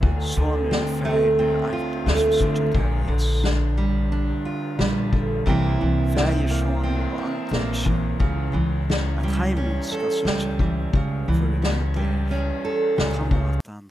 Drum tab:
RD |xxxxxxxx|xxxxxxxx|xxxxxxxx|xxxxxxxx|
SD |--o---o-|--o---o-|--o---o-|--o---o-|
BD |o------o|o------o|o------o|o------o|

RD |xxxxxxxx|
SD |--o---o-|
BD |o------o|